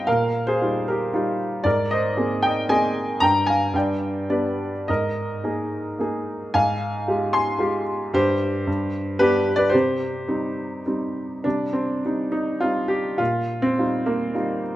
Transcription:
grand piano
0.07 A#2 A#4 F5
0.47 G#4 C5
0.62 G3 D#4 F4
0.88 G4 A#4
1.13 G3 D#4 F4
1.64 G#2 A#4 D5
1.91 C5 D#5
2.17 A#3 C4 G#4
2.43 D#5 G5
2.69 A#3 C4 G#4 D#5 G#5
3.20 G2 G5 A#5
3.47 F5 G#5
3.74 G2 G5
3.78 D5
4.29 B3 D4 G4 B4 D5
4.88 G#2 A#4 D#5
5.44 A#3 D#4 G#4
5.99 A#3 D#4 G#4
6.54 G#2 F5 G#5
7.08 G#3 F4 G4
7.33 G#5 C6
7.58 G#3 F4 G4
8.13 G2 G4 C5
8.67 G2
9.19 G3 B3 D4 G4 B4
9.56 B4 D5
9.70 G4 C5
9.74 C3
10.28 G3 C4 D#4
10.86 G3 C4 D#4
11.44 C3 G3 D4
11.73 C4
12.05 G3 C4 D#4
12.32 D#4
12.61 G3 C4 D#4 F4
12.88 G4
13.18 A#2 F4
13.62 C4
13.78 G3 D#4 F4
14.06 A#3
14.34 G3 D#4 F4

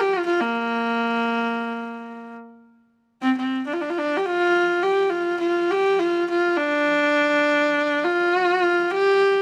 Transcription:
horsehead fiddle
0.00 G4
0.13 F4
0.26 F4
0.40 A#3
3.22 C4
3.37 C4
3.67 D4
3.73 F4
3.81 D4
3.90 F4
3.99 D4
4.17 G4
4.26 F4
4.83 G4
5.10 F4
5.40 F4
5.70 G4
5.99 F4
6.30 F4
6.57 D4
8.04 F4
8.91 G4

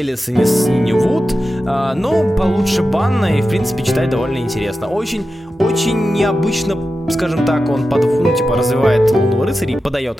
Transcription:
nylon-string guitar
0.35 B2 F#3 A3 D4 A4
0.65 F#3
0.93 A4
2.11 G2 A4
2.42 G3
2.72 A4
2.99 G2
3.29 A2
3.59 B2
3.87 C3 G4
4.16 E3
4.46 G4
5.60 E3 G4
5.87 B3
6.19 G4
7.08 E4
7.37 B2 D4
7.95 A4
8.25 C3 B4
8.55 B2
8.83 A2 A4
9.13 G2 G4
9.71 A3 D4

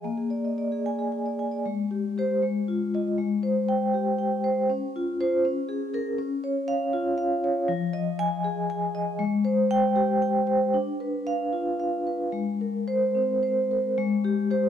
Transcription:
vibraphone
0.04 A#3
0.17 G#4
0.30 D5
0.45 D#5
0.58 D5
0.72 G#4
0.86 G#5
0.99 G#4
1.12 G#5
1.26 D5
1.39 G#5
1.51 D5
1.66 G#3
1.91 G4
2.18 G4 C5
2.42 G#3
2.68 F4
2.94 F4 D#5
3.18 G#3
3.43 C5
3.69 G5
3.94 G4
4.18 G5
4.44 C5
4.70 C#4
4.96 F4
5.21 F4 C5
5.45 C#4
5.69 G#4
5.94 G#4 A#4
6.18 C#4
6.44 C#5
6.68 F5
6.93 F4
7.18 F5
7.44 C#5
7.68 F3
7.93 D#5
8.19 G#5
8.44 G#4
8.70 G#5
8.95 D#5
9.19 G#3
9.45 C5
9.71 G5
9.96 G4
10.22 G5
10.47 C5
10.74 D4
11.00 B4
11.27 F5
11.53 F4
11.80 F5
12.07 B4
12.32 G#3
12.61 A#4
12.88 C5
13.15 C4
13.43 C5
13.71 A#4
13.98 G#3
14.24 G4
14.51 G4 C5

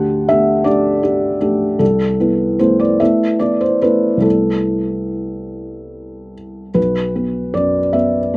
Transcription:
felt piano
Already playing: D2 D4 G4 F#5
0.29 A3 D4 G4 E5
0.64 A3 D4 G4 D5
1.03 D4 G4
1.41 A3 D4 G4
1.79 C2 A4
2.20 B3 E4
2.59 A3 B3 E4 C5
2.80 D5
3.00 A3 B3 E4 E5
3.39 B3 E4 D5
3.61 C5
3.82 A3 B3 E4 B4
4.17 C2 A3 B3
4.21 E4 A4
6.74 B1 B4
7.15 B3
7.54 F#2 D5
7.93 B3 E5

